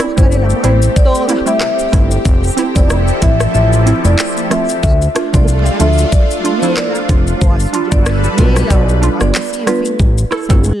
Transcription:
Already playing: A3 C4 G4
0.00 E4, cross-stick
0.17 G1 G3 A3 C4 E4 C5, kick, shaker
0.32 shaker
0.50 shaker
0.63 A1 G3 A3 C4 E4 C5, closed hi-hat, shaker
0.82 shaker
0.96 D5, kick, shaker
1.15 shaker
1.28 C4 E4, closed hi-hat, shaker
1.46 G3 A3 C4 E4 E5, shaker
1.61 cross-stick, clap, shaker
1.79 shaker
1.92 G1 G3 A3 C4 E4, kick, closed hi-hat, shaker
2.11 shaker
2.25 F1 F3 E4 A4, kick, shaker
2.44 shaker
2.57 C4 E4, closed hi-hat, shaker
2.75 F1 F3 A3 C4 E4 D5, kick, shaker
2.90 cross-stick, shaker
3.08 shaker
3.21 A1 F3 A3 C4 E4 E5, kick, closed hi-hat, shaker
3.40 cross-stick, shaker
3.54 A1 E5, shaker
3.73 shaker
3.86 C4 E4, closed hi-hat, shaker
4.04 F1 F3 A3 C4 E4 D5, shaker
4.19 clap, shaker
4.37 shaker
4.50 F3 A3 C4 F4 E5, cross-stick, closed hi-hat, shaker
4.69 shaker
4.83 D2 A3 D4 F4 E5, kick, shaker
5.02 shaker
5.15 D4 F4, cross-stick, closed hi-hat, shaker
5.33 C2 F3 A3 D4 F4 D5, kick, shaker
5.48 shaker
5.66 shaker
5.79 D2 F3 A3 D4 F4 E5, closed hi-hat, shaker
5.98 shaker
6.12 D5, kick, shaker
6.31 shaker
6.44 D4 F4, closed hi-hat, shaker
6.62 F3 A3 D4 E4 C5, shaker
6.77 D5, cross-stick, clap, shaker
6.95 shaker
7.08 F1 F3 A3 D4 F4, kick, closed hi-hat, shaker
7.27 shaker
7.41 G1 G3 A4 B4, kick, shaker
7.60 shaker
7.73 D4 F4, closed hi-hat, shaker
7.91 G1 G3 B3 D4 F4 D5, kick, shaker
8.06 cross-stick, shaker
8.24 shaker
8.37 B1 G3 B3 D4 F4 B4, kick, closed hi-hat, shaker
8.56 cross-stick, shaker
8.70 B1 D5, kick, shaker
8.89 shaker
9.02 D4 F4, closed hi-hat, shaker
9.20 G1 G3 B3 D4 F4 D5, cross-stick, shaker
9.35 clap, shaker
9.53 shaker
9.66 G3 B3 D4 F4 B4, cross-stick, closed hi-hat, shaker
9.85 shaker
9.99 A1, kick, shaker
10.18 shaker
10.31 E4 A4, cross-stick, shaker
10.49 G1 A3 C4 E4 A4, kick, shaker
10.64 shaker

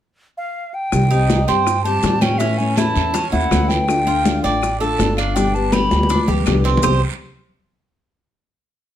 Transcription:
0.37 F5
0.74 G5
0.92 C2 C3 D#3 G3 C4 G4, high bongo, high conga, long guiro, claves, maracas
1.11 G3 C4 D#4 G4, high conga, maracas
1.30 C3 D#3 G3 C4 G4, high bongo, high conga, short guiro, maracas
1.47 G2 G3 C4 G4 C5 G5, high conga, short guiro, maracas
1.66 muted nylon-string guitar stroke, high bongo, high conga, long guiro, claves, maracas
1.84 G3 C4 G4 A5, high conga, maracas
2.03 A2 C3 D#3 G3 C4 G4, high bongo, low bongo, high conga, short guiro, maracas
2.21 C#4 G5, high conga, short guiro, claves, maracas
2.38 E3 A3 C#4 E4 E5, high bongo, high conga, long guiro, maracas
2.58 A3 C#4 E4 G#5, high conga, maracas
2.76 E3 A3 C#4 E4 A5, high bongo, high conga, short guiro, claves, maracas
2.95 E2 A3 C#4 E4, high bongo, high conga, short guiro, maracas
3.14 C#4, muted nylon-string guitar stroke, high bongo, high conga, long guiro, maracas
3.32 D#2 A3 C#4 E4 F#5, high bongo, high conga, maracas
3.50 D2 E3 A3 C#4 E4, high bongo, low bongo, high conga, short guiro, claves, maracas
3.68 G5, high bongo, high conga, short guiro, maracas
3.88 D3 A3 D4 F4, high bongo, high conga, long guiro, claves, maracas
4.07 A3 D4 F4, high conga, maracas
4.25 D3 A3 D4 F4, high bongo, high conga, short guiro, maracas
4.43 A1 A3 F4 D5 G5, high conga, short guiro, maracas
4.62 muted nylon-string guitar stroke, high bongo, high conga, long guiro, claves, maracas
4.80 A3 D4 F4 A4 A5, high conga, maracas
4.99 G1 D3 A3 D4 F4, high bongo, low bongo, high conga, short guiro, maracas
5.17 D4 F5, short guiro, claves, maracas
5.35 B2 D3 G3 B3 D4 G4 G5, high bongo, high conga, long guiro, maracas
5.54 G3 B3 G4 A5, high conga, maracas
5.72 B2 D3 G3 B3 G4 B5, high bongo, high conga, short guiro, claves, maracas
5.91 D2 G3 B3 G4, high bongo, high conga, short guiro, maracas
6.03 high conga
6.09 D4, muted nylon-string guitar stroke, high bongo, long guiro, maracas
6.16 high conga
6.28 D2 G3 B3 G4, high bongo, low conga, maracas
6.40 low conga
6.46 C2 B2 D3 G3 B3 G4, high bongo, low bongo, short guiro, claves, maracas
6.53 low conga
6.64 C4, high bongo, short guiro, maracas
6.77 low conga
6.83 C2 C3 D#3 G3 C4 G4 C5 C6, low bongo, low conga, long guiro, claves, maracas

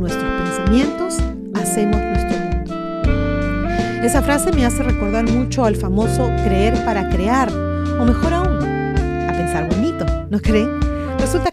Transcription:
0.06 G3 A3 C4 E4 C5, closed hi-hat
0.11 A4
0.46 closed hi-hat
0.67 kick
0.82 E4 E5, snare, closed hi-hat
1.19 kick, snare, closed hi-hat
1.53 F3 G3 A#3 D4 F5, closed hi-hat
1.58 F4 A4
1.93 kick, closed hi-hat
2.15 kick
2.30 snare, closed hi-hat
2.52 kick
2.68 E4 E5, closed hi-hat
3.02 G1 G3 A#3 C4 D5, kick, crash
3.06 F3 D4 A4
3.42 closed hi-hat
3.64 F4 F5
3.78 A#1, snare, closed hi-hat
4.15 E4 E5, kick, closed hi-hat
4.37 muted upright bass stroke
4.52 G1 D4 D5, kick, closed hi-hat
4.89 kick, closed hi-hat
5.27 B1, snare, closed hi-hat
5.62 G3 A#3 C4 F4 A4, closed hi-hat
5.99 C2 F3 A#3 C4 D4, closed hi-hat
6.03 F4 G4 F5
6.37 closed hi-hat
6.74 D2, snare, closed hi-hat
7.11 E4 E5, kick, closed hi-hat
7.48 F2 D5, closed hi-hat
7.53 D4
7.85 closed hi-hat
8.08 kick
8.22 C#2, snare, closed hi-hat
8.45 kick
8.58 D2 D3 C4 D4 G5, closed hi-hat
8.63 G4 A4
8.91 G4 G5
8.97 F4 F5, kick, closed hi-hat
9.19 snare
9.33 closed hi-hat
9.65 D#4 D#5
9.71 F2 E4 E5, snare, closed hi-hat
10.08 kick, closed hi-hat
10.44 E2 D5, kick, closed hi-hat
10.49 D4
10.82 kick, closed hi-hat
11.05 C4 C5
11.18 G#1, snare, closed hi-hat

